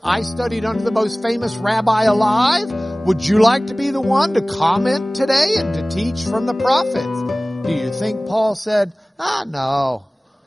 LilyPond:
\new Staff \with { instrumentName = "Nylon-string guitar" } { \clef bass \time 4/4 \key e \minor \tempo 4 = 87 << { r1 | r1 | e'4. c''8 b'8 d''8 c''4 | } \\ { e,4 <g b>4 b,4 <g b>4 | e,4 <g b>4 g4 <g b>4 | e,4 <g b>4 b,4 <g b>4 | } >> }